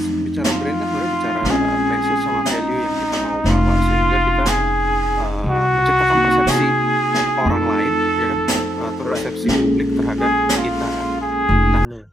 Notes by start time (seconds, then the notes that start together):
Already playing: F2 F#3 A3 C4 D#4
0.44 brush sweep, snare, hi-hat pedal
0.50 F4
1.41 A#1 G#3, brush sweep, snare
1.45 C4 C#4
1.51 F4 G#4
2.46 brush sweep, snare, hi-hat pedal
2.50 D#4
3.12 snare
3.44 F1 C4 D#4, brush sweep, snare
3.50 F4
4.46 G#4, brush sweep, snare, hi-hat pedal
5.44 C2, brush sweep
5.49 F#4
6.15 A#3 C4 D#4 F#4
6.45 C3, brush sweep, snare, hi-hat pedal
6.49 G#4
7.14 snare
7.43 F2 A3 C4
7.48 D#4 A4, brush sweep
7.54 F4
8.48 C5, brush sweep, snare, hi-hat pedal
9.00 A4
9.15 snare
9.44 G#3 A#3
9.48 A#1 C#4 F4, brush sweep, snare
9.55 G#4
10.20 G#4
10.49 brush sweep, snare, hi-hat pedal
10.57 F4
11.22 G#4
11.49 F1 D#4 F4, brush sweep